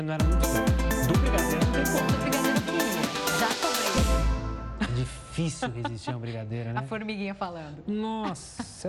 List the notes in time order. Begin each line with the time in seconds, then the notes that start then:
0.20 A1 E3 A3 C4 E4 C5 E5 E6, kick, snare, closed hi-hat, riser, shaker
0.32 closed hi-hat
0.43 C4 E4 A4 C5, open hi-hat, shaker
0.55 A2 A3 C4 E4 C5 G5 G6, closed hi-hat, shaker
0.67 kick, snare, closed hi-hat, shaker
0.79 C4 E4 A4 C5, closed hi-hat
0.91 A2 A3 C4 E4 C5 A5 A6, open hi-hat, shaker
1.03 closed hi-hat, shaker
1.14 G3 B3 E4 B4 D5 D6, kick, snare, closed hi-hat, shaker
1.26 B3 E4 G4 B4, closed hi-hat
1.38 G3 B3 E4 B4 A5 A6, open hi-hat, shaker
1.50 closed hi-hat, shaker
1.61 B3 E4 G4 B4, kick, snare, closed hi-hat, shaker
1.73 G3 B3 E4 B4 G5 G6, closed hi-hat
1.85 open hi-hat, shaker
1.96 C4 E4 A4 C5, closed hi-hat, shaker
2.09 A3 C4 E4 C5 E5 E6, kick, snare, closed hi-hat, shaker
2.21 closed hi-hat
2.32 C4 E4 A4 C5, snare, open hi-hat, shaker
2.44 A2 A3 C4 E4 C5 G5 G6, closed hi-hat, shaker
2.56 kick, snare, closed hi-hat, shaker
2.67 C4 E4 A4 C5, closed hi-hat
2.80 A2 A3 C4 E4 C5 A5 A6, snare, open hi-hat, shaker
2.92 closed hi-hat, shaker
3.03 D3 G3 B3 D4 B4 D5 D6, kick, snare, closed hi-hat, shaker
3.14 B3 D4 G4 B4, snare, closed hi-hat
3.27 G3 B3 D4 B4 F5 F6, snare, open hi-hat, shaker
3.39 snare, closed hi-hat, shaker
3.50 B3 D4 G4 B4, kick, snare, closed hi-hat, shaker
3.62 G2 G3 B3 D4 B4 E5 E6, snare, closed hi-hat
3.74 snare, open hi-hat, shaker
3.86 C4 E4 A4 C5, snare, closed hi-hat, shaker
3.96 A1 A2 A3 C4 E4 C5 E5 E6, kick, snare, open hi-hat, impact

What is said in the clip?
não era muito fã. Do brigadeiro não tem como, Do né? brigadeiro eu queria. Já cobrei aqui. É difícil resistir a um brigadeiro, né? A formiguinha falando. Nossa,